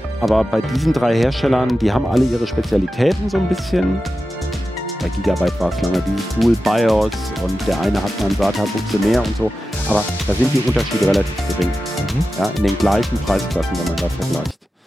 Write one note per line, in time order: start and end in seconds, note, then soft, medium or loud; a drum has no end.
0.00 2.13 A#2 medium
0.00 2.13 F3 medium
0.00 2.13 G4 medium
0.04 0.21 C#2 loud
0.04 1.66 D5 medium
0.28 0.45 D2 loud
0.28 0.55 A#3 medium
0.28 0.55 D4 medium
0.28 0.55 G4 medium
0.28 0.55 A#4 medium
0.28 kick loud
0.28 high tom medium
0.40 high tom soft
0.63 0.72 D2 medium
0.63 1.18 A#3 medium
0.63 1.18 D4 medium
0.63 1.18 G4 medium
0.63 1.18 A4 medium
0.63 high tom medium
0.75 0.92 C2 medium
0.75 kick loud
0.75 mid tom medium
0.99 mid tom medium
1.11 mid tom medium
1.23 1.48 C2 medium
1.23 kick loud
1.34 1.98 A#3 medium
1.34 1.98 D4 medium
1.34 1.98 G4 medium
1.34 1.98 A4 medium
1.34 mid tom medium
1.46 1.63 D2 medium
1.46 mid tom medium
1.70 1.78 C2 medium
1.70 1.92 A#4 medium
1.70 kick loud
1.70 floor tom loud
1.82 floor tom medium
1.93 2.02 A#1 medium
1.93 2.16 D5 medium
1.93 floor tom medium
2.05 2.14 A1 medium
2.05 floor tom medium
2.17 2.34 D2 loud
2.17 5.91 D3 medium
2.17 9.22 F3 medium
2.17 2.89 A3 medium
2.17 2.89 D4 medium
2.17 5.91 F4 medium
2.17 2.90 F4 medium
2.17 2.90 A4 medium
2.17 2.90 D5 medium
2.17 kick loud
2.17 snare medium
2.17 crash medium
2.17 riser medium
2.52 2.61 D2 medium
2.64 2.81 C2 loud
2.64 kick loud
2.64 snare medium
2.88 3.37 G5 loud
3.12 3.28 D2 medium
3.12 kick loud
3.12 snare medium
3.35 3.52 D2 medium
3.35 3.71 A3 medium
3.35 3.71 D4 medium
3.35 3.71 F4 medium
3.35 3.71 A4 medium
3.35 3.59 F5 medium
3.59 3.75 C2 medium
3.59 3.83 E5 medium
3.59 kick loud
3.59 snare medium
3.82 3.99 C#2 loud
3.82 4.00 A3 medium
3.82 4.00 D4 medium
3.82 4.00 F4 medium
3.82 4.01 A4 medium
3.82 4.05 F5 medium
4.06 4.23 D2 loud
4.06 4.78 A3 medium
4.06 4.78 D4 medium
4.06 4.78 F4 medium
4.06 4.79 A4 medium
4.06 4.79 F5 loud
4.06 kick loud
4.06 snare medium
4.06 shaker medium
4.18 shaker soft
4.30 shaker soft
4.41 4.50 D2 medium
4.41 shaker medium
4.53 4.70 C2 loud
4.53 kick loud
4.53 snare medium
4.53 shaker medium
4.65 shaker medium
4.77 5.26 A#5 loud
4.77 shaker medium
4.89 shaker medium
5.01 5.17 C2 medium
5.01 kick loud
5.01 snare medium
5.01 shaker medium
5.13 shaker medium
5.24 5.49 D2 loud
5.24 5.60 A3 medium
5.24 5.60 D4 medium
5.24 5.60 F4 medium
5.24 5.60 A4 medium
5.24 5.48 A5 loud
5.24 shaker medium
5.36 shaker medium
5.48 5.64 C2 medium
5.48 5.70 D5 loud
5.48 kick loud
5.48 snare medium
5.48 shaker medium
5.60 shaker medium
5.71 5.88 B1 medium
5.71 5.89 A3 medium
5.71 5.89 D4 medium
5.71 5.90 F4 medium
5.71 5.90 C5 medium
5.71 5.94 E5 medium
5.71 shaker medium
5.83 shaker medium
5.95 6.12 C2 loud
5.95 7.82 C3 medium
5.95 6.67 C4 medium
5.95 6.67 E4 medium
5.95 7.82 E4 medium
5.95 6.68 G4 medium
5.95 6.68 A4 medium
5.95 6.68 E5 loud
5.95 kick loud
5.95 snare medium
5.95 shaker medium
6.07 closed hi-hat medium
6.07 shaker soft
6.19 snare medium
6.19 open hi-hat medium
6.19 shaker medium
6.19 shaker soft
6.30 6.39 C2 loud
6.30 closed hi-hat medium
6.30 shaker medium
6.42 6.59 A1 medium
6.42 kick loud
6.42 snare loud
6.42 shaker medium
6.54 closed hi-hat medium
6.54 shaker medium
6.54 shaker soft
6.66 7.15 A5 loud
6.66 snare medium
6.66 open hi-hat medium
6.66 shaker medium
6.78 closed hi-hat medium
6.78 shaker medium
6.78 shaker soft
6.90 7.06 C2 loud
6.90 kick loud
6.90 snare medium
6.90 shaker medium
7.01 closed hi-hat medium
7.01 shaker soft
7.01 shaker medium
7.13 7.30 C2 loud
7.13 7.49 C4 medium
7.13 7.49 E4 medium
7.13 7.49 G4 medium
7.13 7.49 A4 medium
7.13 7.37 G5 loud
7.13 snare loud
7.13 open hi-hat medium
7.13 shaker medium
7.25 closed hi-hat medium
7.25 shaker medium
7.37 7.53 A1 loud
7.37 7.61 E5 medium
7.37 kick loud
7.37 snare loud
7.37 shaker medium
7.49 closed hi-hat medium
7.49 shaker medium
7.60 7.77 A1 loud
7.60 7.78 C4 medium
7.60 7.78 E4 medium
7.60 7.79 G4 medium
7.60 7.79 A4 medium
7.60 7.83 F5 medium
7.60 snare loud
7.60 open hi-hat medium
7.60 shaker medium
7.72 snare loud
7.72 closed hi-hat medium
7.72 shaker medium
7.84 8.01 A#1 loud
7.84 9.24 A#2 medium
7.84 8.56 A#3 medium
7.84 9.24 D4 medium
7.84 8.56 D4 medium
7.84 8.56 F4 medium
7.84 8.57 A4 medium
7.84 8.57 F5 loud
7.84 kick loud
7.84 snare loud
7.84 shaker medium
7.96 snare loud
7.96 closed hi-hat soft
7.96 shaker soft
7.96 shaker medium
8.07 snare loud
8.07 open hi-hat medium
8.07 shaker soft
8.07 shaker medium
8.19 8.28 A#1 loud
8.19 snare loud
8.19 closed hi-hat medium
8.19 shaker medium
8.31 8.48 A1 medium
8.31 kick loud
8.31 snare loud
8.31 shaker medium
8.43 snare loud
8.43 closed hi-hat medium
8.43 shaker medium
8.43 shaker soft
8.55 9.04 A#5 loud
8.55 snare loud
8.55 open hi-hat medium
8.55 shaker medium
8.66 snare loud
8.66 closed hi-hat medium
8.66 shaker medium
8.66 shaker soft
8.78 8.95 A1 loud
8.78 snare loud
8.78 shaker medium
8.90 snare loud
8.90 closed hi-hat medium
8.90 shaker medium
9.02 9.07 A#1 soft
9.02 9.26 A#3 medium
9.02 9.26 D4 medium
9.02 9.26 F4 medium
9.02 9.26 A4 medium
9.02 9.24 A5 medium
9.02 open hi-hat medium
9.02 shaker medium
9.14 9.22 A#1 medium
9.14 closed hi-hat medium
9.14 shaker medium
9.26 kick loud
9.26 snare loud
9.73 9.98 D2 loud
9.73 13.47 D3 medium
9.73 10.45 F3 medium
9.73 11.60 A3 medium
9.73 10.45 A3 medium
9.73 10.46 D4 medium
9.73 13.47 F4 medium
9.73 10.46 F4 medium
9.73 10.46 A4 medium
9.73 kick loud
9.73 crash loud
9.73 downlifter medium
9.73 shaker medium
9.85 9.95 G5 medium
9.85 closed hi-hat medium
9.85 shaker medium
9.85 shaker soft
9.97 open hi-hat medium
9.97 shaker soft
10.08 10.17 F2 medium
10.08 10.42 F5 medium
10.08 closed hi-hat medium
10.08 shaker medium
10.20 kick loud
10.20 clap loud
10.20 shaker medium
10.32 10.40 D2 loud
10.32 closed hi-hat medium
10.32 shaker medium
10.32 shaker soft
10.44 10.61 D3 loud
10.44 open hi-hat medium
10.44 shaker medium
10.55 closed hi-hat medium
10.55 shaker medium
10.55 shaker soft
10.68 10.84 D3 loud
10.68 kick loud
10.68 shaker medium
10.79 clap medium
10.79 closed hi-hat medium
10.79 shaker medium
10.91 11.27 F3 loud
10.91 11.27 A3 medium
10.91 11.27 D4 medium
10.91 11.27 F4 medium
10.91 11.27 A4 loud
10.91 open hi-hat medium
10.91 shaker medium
11.03 11.11 D2 loud
11.03 closed hi-hat medium
11.03 shaker medium
11.15 11.31 D2 loud
11.15 kick loud
11.15 clap loud
11.15 shaker medium
11.26 closed hi-hat medium
11.26 shaker medium
11.38 11.55 C#2 loud
11.38 11.56 F3 medium
11.38 11.56 A3 medium
11.38 11.56 D4 medium
11.38 11.57 F4 medium
11.38 11.57 A4 medium
11.38 11.49 F5 medium
11.38 open hi-hat medium
11.38 shaker medium
11.50 closed hi-hat medium
11.50 shaker medium
11.62 11.78 D2 loud
11.62 12.34 F3 medium
11.62 13.49 G3 medium
11.62 12.34 A3 medium
11.62 12.34 D4 medium
11.62 12.34 F4 medium
11.62 12.35 A4 medium
11.62 11.83 F5 loud
11.62 kick loud
11.62 shaker medium
11.73 closed hi-hat medium
11.73 shaker soft
11.73 shaker medium
11.86 open hi-hat medium
11.86 shaker soft
11.97 12.06 D2 loud
11.97 12.31 F5 medium
11.97 closed hi-hat medium
11.97 shaker medium
12.09 12.26 C2 loud
12.09 kick loud
12.09 clap loud
12.09 shaker medium
12.21 closed hi-hat medium
12.21 shaker medium
12.33 open hi-hat medium
12.33 shaker medium
12.44 closed hi-hat medium
12.44 shaker medium
12.44 shaker soft
12.56 12.77 D5 medium
12.56 kick loud
12.56 shaker medium
12.68 clap medium
12.68 closed hi-hat medium
12.68 shaker medium
12.80 12.97 D2 loud
12.80 13.16 F3 medium
12.80 13.16 A3 medium
12.80 13.16 D4 medium
12.80 13.16 F4 medium
12.80 13.16 A4 medium
12.80 12.91 D5 medium
12.80 open hi-hat medium
12.80 shaker medium
12.92 closed hi-hat medium
12.92 shaker medium
13.04 13.14 C5 medium
13.04 kick loud
13.04 clap loud
13.04 shaker medium
13.16 13.24 D2 medium
13.16 closed hi-hat medium
13.16 shaker medium
13.27 13.36 A#1 loud
13.27 13.45 F3 medium
13.27 13.45 A3 medium
13.27 13.45 D4 medium
13.27 13.45 F4 medium
13.27 13.46 A4 medium
13.27 13.38 D5 medium
13.27 open hi-hat medium
13.27 shaker medium
13.39 13.47 B1 medium
13.39 closed hi-hat medium
13.39 shaker medium
13.51 13.76 C2 loud
13.51 14.51 C3 medium
13.51 14.23 A3 medium
13.51 14.51 A3 medium
13.51 14.23 C4 medium
13.51 14.23 E4 medium
13.51 14.51 E4 medium
13.51 14.23 G4 medium
13.51 14.23 A4 medium
13.51 kick loud
13.51 shaker medium
13.63 13.73 G5 medium
13.63 closed hi-hat medium
13.63 shaker medium
13.63 shaker soft
13.75 open hi-hat medium
13.75 shaker soft
13.86 13.95 D2 medium
13.86 14.20 E5 medium
13.86 closed hi-hat medium
13.86 shaker medium
13.98 kick loud
13.98 clap loud
13.98 shaker medium
14.10 14.18 C2 loud
14.10 closed hi-hat medium
14.10 shaker medium
14.22 14.38 C3 loud
14.22 open hi-hat medium
14.22 shaker medium
14.33 closed hi-hat medium
14.33 shaker medium
14.33 shaker soft
14.45 14.51 C3 loud
14.45 kick loud
14.45 shaker medium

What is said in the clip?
Aber bei diesen drei Herstellern, die haben alle ihre Spezialitäten so ein bisschen. Bei Gigabyte war es lange dieses Dual BIOS und der eine hat mal ein SATA-Buchse mehr und so. Aber da sind die Unterschiede relativ gering. Mhm. Ja, in den gleichen Preisklassen, wenn man da vergleicht.